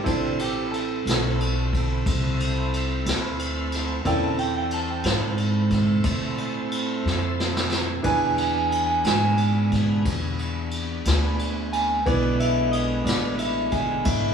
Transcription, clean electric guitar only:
0, 0, Header, 1, 2, 480
1, 0, Start_track
1, 0, Key_signature, 0, "minor"
1, 0, Tempo, 666963
1, 39, Time_signature, 12, 3, 24, 8
1, 10314, End_track
2, 0, Start_track
2, 0, Title_t, "Clean electric guitar"
2, 0, Program_c, 0, 27
2, 53, Note_on_c, 0, 62, 93
2, 279, Note_off_c, 0, 62, 0
2, 292, Note_on_c, 0, 67, 74
2, 513, Note_off_c, 0, 67, 0
2, 516, Note_on_c, 0, 69, 92
2, 1928, Note_off_c, 0, 69, 0
2, 2929, Note_on_c, 0, 79, 107
2, 3040, Note_off_c, 0, 79, 0
2, 3050, Note_on_c, 0, 81, 84
2, 3155, Note_off_c, 0, 81, 0
2, 3158, Note_on_c, 0, 79, 74
2, 3275, Note_off_c, 0, 79, 0
2, 3288, Note_on_c, 0, 79, 91
2, 3400, Note_off_c, 0, 79, 0
2, 3411, Note_on_c, 0, 81, 76
2, 3530, Note_off_c, 0, 81, 0
2, 3530, Note_on_c, 0, 79, 85
2, 3646, Note_off_c, 0, 79, 0
2, 3646, Note_on_c, 0, 81, 91
2, 4573, Note_off_c, 0, 81, 0
2, 5801, Note_on_c, 0, 80, 108
2, 5916, Note_off_c, 0, 80, 0
2, 5929, Note_on_c, 0, 80, 83
2, 6036, Note_off_c, 0, 80, 0
2, 6044, Note_on_c, 0, 80, 77
2, 6143, Note_off_c, 0, 80, 0
2, 6152, Note_on_c, 0, 80, 95
2, 6256, Note_off_c, 0, 80, 0
2, 6265, Note_on_c, 0, 80, 80
2, 6371, Note_off_c, 0, 80, 0
2, 6380, Note_on_c, 0, 80, 89
2, 6505, Note_off_c, 0, 80, 0
2, 6516, Note_on_c, 0, 80, 89
2, 7448, Note_off_c, 0, 80, 0
2, 8440, Note_on_c, 0, 80, 91
2, 8672, Note_off_c, 0, 80, 0
2, 8687, Note_on_c, 0, 74, 97
2, 8916, Note_off_c, 0, 74, 0
2, 8923, Note_on_c, 0, 76, 74
2, 9147, Note_off_c, 0, 76, 0
2, 9150, Note_on_c, 0, 75, 88
2, 9387, Note_off_c, 0, 75, 0
2, 9391, Note_on_c, 0, 74, 94
2, 9627, Note_off_c, 0, 74, 0
2, 9635, Note_on_c, 0, 64, 83
2, 9869, Note_off_c, 0, 64, 0
2, 9874, Note_on_c, 0, 68, 79
2, 10106, Note_on_c, 0, 64, 80
2, 10109, Note_off_c, 0, 68, 0
2, 10314, Note_off_c, 0, 64, 0
2, 10314, End_track
0, 0, End_of_file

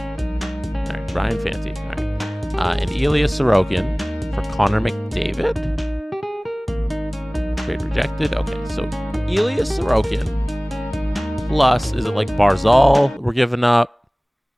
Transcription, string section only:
0, 0, Header, 1, 2, 480
1, 0, Start_track
1, 0, Tempo, 447761
1, 1402, Time_signature, 4, 2, 24, 8
1, 14118, End_track
2, 0, Start_track
2, 0, Title_t, "String section"
2, 0, Program_c, 0, 48
2, 0, Note_on_c, 0, 56, 77
2, 0, Note_on_c, 0, 63, 72
2, 0, Note_on_c, 0, 70, 87
2, 3278, Note_off_c, 0, 56, 0
2, 3278, Note_off_c, 0, 70, 0
2, 3323, Note_on_c, 0, 56, 81
2, 3323, Note_on_c, 0, 70, 87
2, 6159, Note_off_c, 0, 63, 0
2, 6173, Note_off_c, 0, 56, 0
2, 6173, Note_off_c, 0, 70, 0
2, 7161, Note_on_c, 0, 63, 75
2, 7162, Note_on_c, 0, 56, 81
2, 7162, Note_on_c, 0, 70, 88
2, 10963, Note_off_c, 0, 63, 0
2, 11001, Note_on_c, 0, 63, 75
2, 12902, Note_off_c, 0, 63, 0
2, 12921, Note_on_c, 0, 61, 76
2, 14118, Note_off_c, 0, 56, 0
2, 14118, Note_off_c, 0, 61, 0
2, 14118, Note_off_c, 0, 70, 0
2, 14118, End_track
0, 0, End_of_file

